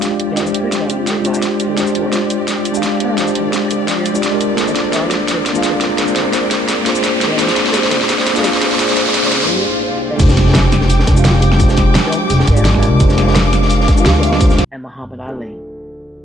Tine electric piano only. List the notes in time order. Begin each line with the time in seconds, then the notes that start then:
Already playing: G#3 D4 F4 G4 C5 F5
0.34 G#3 D4 F4
0.38 G4 C5
1.22 G#3 D4 F4
1.26 G4 C5
1.75 G#3 D4 F4
1.79 G4 C5
2.72 G#3 D4 F4
2.76 G4 F5
3.15 G#3 D4 F4
3.19 G4 C5
4.13 G#3 D4 F4 G4 D5
4.31 G#3 D4 F4 G4 A#4
4.55 A#3 D4 F4
4.59 G#4 C5
5.52 A#3 D4 F4
5.57 G#4 F5
5.96 A#3 D4 F4
6.00 G#4 C5
6.83 A#3 D4 F4
6.87 G#4 C5
7.36 A#3 D4 F4
7.40 G#4 C5
8.33 A#3 D4 F4
8.37 G#4 F5
8.76 A#3 D4 F4
8.80 G#4 C5
10.17 G#3 D4 F4
10.21 G4 C5
11.14 G#3 D4 F4
11.18 G4 F5
11.57 G#3 D4 F4
11.61 G4 C5
12.55 G#3 D4 F4 G4 D5
12.73 G#3 D4 F4 G4 A#4
12.97 G#3 D4 F4
13.02 G4 C5
13.94 G#3 D4 F4
13.99 G4 F5
14.38 G#3 D4 F4
14.42 G4 C5